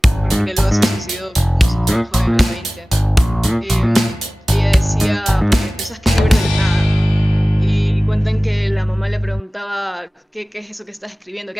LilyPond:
<<
  \new Staff \with { instrumentName = "Picked electric bass" } { \clef bass \time 6/8 \key f \minor \tempo 4. = 77 aes,,8 aes,16 r16 aes,,16 aes,8 r8. f,,8 | bes,,8 bes,16 r16 bes,,16 bes,8 r8. aes,,8 | bes,,8 bes,16 r16 bes,,16 bes,8 r8. aes,,8 | aes,,8 aes,16 r16 aes,,16 aes,8 r8. f,,8 |
aes,,2.~ | aes,,2. | }
  \new DrumStaff \with { instrumentName = "Drums" } \drummode { \time 6/8 <hh bd>8 hh8 hh8 <hh sn>8 hh8 hh8 | <hh bd>8 hh8 hh8 <hh bd sn>8 hh8 hh8 | <hh bd>8 hh8 hh8 <hh sn>8 hh8 hh8 | <hh bd>8 hh8 hh8 <hh bd sn>8 hh8 sn16 tomfh16 |
<cymc bd sn>4. r4. | r4. r4. | }
>>